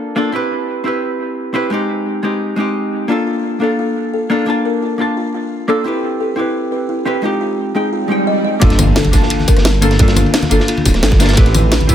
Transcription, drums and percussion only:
8.62 kick, closed hi-hat, ride
8.70 snare, closed hi-hat
8.79 cross-stick, closed hi-hat, ride, tambourine, high conga
8.96 snare, closed hi-hat, ride
9.05 closed hi-hat, high conga
9.13 kick, snare, closed hi-hat, ride, tambourine
9.22 snare, high bongo
9.30 closed hi-hat, ride
9.39 snare, high conga
9.48 kick, closed hi-hat, ride, tambourine
9.57 cross-stick, snare, closed hi-hat
9.65 snare, closed hi-hat, ride
9.82 cross-stick, closed hi-hat, ride, tambourine
9.91 snare, closed hi-hat
9.99 kick, closed hi-hat, ride
10.08 snare, closed hi-hat
10.16 cross-stick, closed hi-hat, ride, tambourine, high conga
10.26 ride
10.34 snare, closed hi-hat, ride
10.42 snare, closed hi-hat, high conga
10.51 closed hi-hat, ride, tambourine
10.60 snare, high bongo
10.68 closed hi-hat, ride
10.77 ride, high conga
10.86 kick, snare, closed hi-hat, ride, tambourine, high bongo
10.94 cross-stick, snare, closed hi-hat
11.03 snare, closed hi-hat, ride
11.11 kick, snare, high bongo
11.20 snare, closed hi-hat, ride, tambourine
11.25 snare, closed hi-hat, ride, tambourine
11.29 snare, ride
11.33 snare, ride
11.37 kick, closed hi-hat, ride
11.46 snare, closed hi-hat
11.55 cross-stick, closed hi-hat, ride, tambourine, high conga
11.72 snare, closed hi-hat, ride
11.80 closed hi-hat, high conga
11.89 kick, closed hi-hat, ride, tambourine

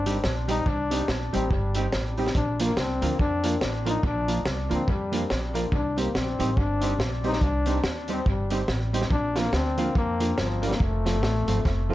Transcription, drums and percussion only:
0.06 closed hi-hat
0.24 snare
0.49 closed hi-hat
0.66 kick
0.91 closed hi-hat
1.08 snare
1.34 closed hi-hat
1.51 kick
1.75 closed hi-hat
1.92 snare
2.17 open hi-hat
2.27 snare
2.34 kick, hi-hat pedal
2.60 closed hi-hat
2.77 snare
3.02 closed hi-hat
3.19 kick
3.44 closed hi-hat
3.61 snare
3.86 closed hi-hat
4.03 kick
4.28 closed hi-hat
4.46 snare
4.71 closed hi-hat
4.88 kick
5.13 closed hi-hat
5.30 snare
5.55 closed hi-hat
5.72 kick
5.98 closed hi-hat
6.15 snare
6.40 closed hi-hat
6.57 kick
6.82 closed hi-hat
7.00 snare
7.24 open hi-hat
7.33 snare
7.41 kick, hi-hat pedal
7.66 closed hi-hat
7.84 snare
8.08 closed hi-hat
8.26 kick
8.50 closed hi-hat
8.68 snare
8.94 closed hi-hat
9.01 snare
9.10 kick
9.36 snare, closed hi-hat
9.53 snare
9.78 closed hi-hat
9.95 kick
10.20 closed hi-hat
10.38 snare
10.63 closed hi-hat
10.71 snare
10.80 kick
11.06 snare, closed hi-hat
11.23 snare
11.48 closed hi-hat
11.65 kick, snare

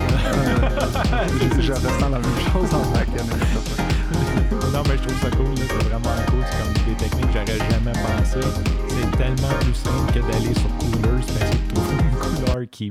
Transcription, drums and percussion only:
0.09 kick, snare, closed hi-hat, tambourine
0.22 closed hi-hat, tambourine
0.32 open hi-hat, ride, high conga, low conga
0.46 closed hi-hat, tambourine
0.56 kick, closed hi-hat, tambourine
0.69 closed hi-hat, tambourine
0.80 open hi-hat, ride
0.92 closed hi-hat, tambourine
1.04 kick, snare, closed hi-hat, tambourine
1.17 closed hi-hat, tambourine
1.28 open hi-hat, ride
1.41 closed hi-hat, tambourine, high conga, low conga
1.52 kick, closed hi-hat, tambourine
1.65 closed hi-hat, tambourine
1.76 open hi-hat, ride
1.89 closed hi-hat, tambourine
1.98 kick, snare, closed hi-hat, tambourine
2.12 closed hi-hat, tambourine
2.22 open hi-hat, ride, high conga, low conga
2.37 closed hi-hat, tambourine
2.47 kick, snare, closed hi-hat, tambourine
2.60 closed hi-hat, tambourine
2.70 open hi-hat, ride, high conga, low conga
2.84 closed hi-hat, tambourine
2.94 kick, snare, closed hi-hat, tambourine
3.08 closed hi-hat, tambourine, high conga
3.18 open hi-hat, ride
3.31 closed hi-hat, tambourine, high conga, low conga
3.42 kick, closed hi-hat, crash, tambourine
3.55 closed hi-hat, tambourine
3.66 snare, open hi-hat, ride
3.79 closed hi-hat, tambourine
3.90 kick, snare, closed hi-hat, tambourine
4.03 closed hi-hat, tambourine
4.14 open hi-hat, ride, high conga, low conga
4.27 closed hi-hat, tambourine
4.37 kick, closed hi-hat, tambourine
4.51 closed hi-hat, tambourine
4.61 open hi-hat, ride
4.74 closed hi-hat, tambourine
4.85 kick, snare, closed hi-hat, tambourine
4.98 closed hi-hat, tambourine
5.09 open hi-hat, ride
5.22 closed hi-hat, tambourine, high conga, low conga
5.33 kick, closed hi-hat, tambourine
5.46 closed hi-hat, tambourine
5.56 open hi-hat, ride
5.69 closed hi-hat, tambourine
5.80 kick, snare, closed hi-hat
5.93 closed hi-hat, tambourine
6.04 open hi-hat, ride, high conga, low conga
6.17 closed hi-hat, tambourine
6.28 kick, snare, closed hi-hat
6.41 closed hi-hat, tambourine
6.52 open hi-hat, ride
6.65 closed hi-hat, tambourine
6.75 kick, snare, closed hi-hat, tambourine
6.88 closed hi-hat, tambourine, high conga
6.99 open hi-hat, ride
7.12 closed hi-hat, tambourine, high conga, low conga
7.23 kick, closed hi-hat, tambourine
7.36 closed hi-hat, tambourine
7.47 snare, open hi-hat, ride
7.60 closed hi-hat, tambourine
7.70 kick, snare, closed hi-hat, tambourine
7.83 closed hi-hat, tambourine
7.94 open hi-hat, ride, high conga, low conga
8.08 closed hi-hat, tambourine
8.18 kick, closed hi-hat, tambourine
8.31 closed hi-hat, tambourine
8.42 open hi-hat, ride
8.55 closed hi-hat, tambourine
8.65 kick, snare, closed hi-hat, tambourine
8.79 closed hi-hat, tambourine
8.90 open hi-hat, ride
9.02 closed hi-hat, tambourine, high conga, low conga
9.13 kick, closed hi-hat, tambourine
9.27 closed hi-hat, tambourine
9.38 open hi-hat, ride
9.50 closed hi-hat, tambourine
9.61 kick, snare, closed hi-hat, tambourine
9.74 closed hi-hat, tambourine
9.85 open hi-hat, ride, high conga, low conga
9.98 closed hi-hat, tambourine
10.09 kick, snare, closed hi-hat, tambourine
10.22 closed hi-hat, tambourine
10.32 open hi-hat, ride, high conga, low conga
10.46 closed hi-hat, tambourine
10.56 kick, snare, closed hi-hat, tambourine
10.69 closed hi-hat, tambourine, high conga
10.80 open hi-hat, ride
10.94 closed hi-hat, tambourine, high conga, low conga
11.04 kick, closed hi-hat, tambourine
11.17 closed hi-hat, tambourine
11.28 snare, open hi-hat, ride
11.41 closed hi-hat, tambourine
11.52 kick, snare, closed hi-hat
11.65 closed hi-hat, tambourine
11.75 open hi-hat, ride, high conga, low conga
11.88 closed hi-hat, tambourine
11.99 kick, closed hi-hat, tambourine
12.12 closed hi-hat, tambourine
12.23 open hi-hat, ride
12.36 closed hi-hat, tambourine
12.47 kick, snare, closed hi-hat, tambourine

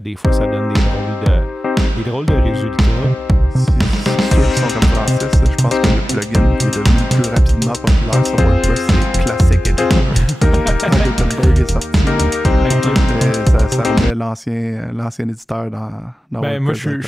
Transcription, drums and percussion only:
0.25 kick
0.75 kick, snare
1.26 kick
1.77 kick, snare
2.28 kick
2.79 kick, snare
3.30 kick
3.68 kick
3.80 kick, snare
3.93 snare
4.06 snare
4.19 snare
4.31 kick, closed hi-hat, crash
4.57 closed hi-hat
4.70 closed hi-hat
4.82 kick, snare, closed hi-hat
4.95 closed hi-hat
5.08 closed hi-hat
5.20 closed hi-hat
5.33 kick, closed hi-hat
5.46 closed hi-hat
5.58 closed hi-hat
5.71 closed hi-hat
5.84 kick, snare, closed hi-hat
6.09 closed hi-hat
6.22 closed hi-hat
6.35 kick, closed hi-hat
6.60 closed hi-hat
6.73 closed hi-hat
6.86 kick, snare, closed hi-hat
6.98 closed hi-hat
7.11 snare, closed hi-hat
7.24 closed hi-hat
7.36 kick, closed hi-hat
7.49 closed hi-hat
7.62 closed hi-hat
7.75 closed hi-hat
7.87 kick, snare, closed hi-hat
8.13 closed hi-hat
8.25 closed hi-hat
8.38 kick, closed hi-hat
8.64 closed hi-hat
8.76 closed hi-hat
8.89 kick, snare, closed hi-hat
9.02 closed hi-hat
9.14 closed hi-hat
9.27 closed hi-hat
9.40 kick, closed hi-hat
9.52 closed hi-hat
9.65 closed hi-hat
9.78 closed hi-hat
9.91 kick, snare, closed hi-hat
10.16 closed hi-hat
10.29 closed hi-hat
10.42 kick, closed hi-hat
10.54 closed hi-hat
10.67 closed hi-hat
10.80 closed hi-hat
10.92 kick, snare, closed hi-hat
11.05 closed hi-hat
11.18 snare, closed hi-hat
11.31 closed hi-hat
11.43 kick, closed hi-hat
11.56 closed hi-hat
11.69 closed hi-hat
11.81 closed hi-hat
11.94 kick, snare, closed hi-hat
12.07 closed hi-hat
12.20 closed hi-hat
12.32 closed hi-hat
12.45 kick, closed hi-hat
12.70 closed hi-hat
12.83 closed hi-hat
12.96 kick, snare, closed hi-hat
13.09 closed hi-hat
13.21 closed hi-hat
13.34 closed hi-hat
13.47 kick, closed hi-hat
13.59 closed hi-hat
13.72 closed hi-hat
13.85 closed hi-hat
13.97 kick, snare, closed hi-hat

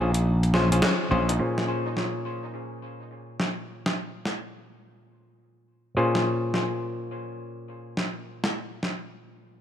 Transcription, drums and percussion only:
0.14 closed hi-hat
0.43 closed hi-hat
0.54 snare
0.72 closed hi-hat
0.82 snare
1.29 closed hi-hat
1.58 snare
1.97 snare
3.40 snare
3.86 snare
4.25 snare
6.15 snare
6.54 snare
7.97 snare
8.44 snare
8.83 snare

